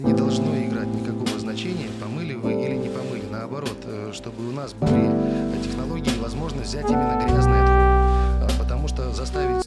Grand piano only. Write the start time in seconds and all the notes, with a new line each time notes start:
0.04 A2 E3 B3 C4 G4
2.43 G3 C4 D4 A4
4.82 D3 G3
4.87 A3 B3
4.93 E4
6.88 B3 D4
6.92 F#5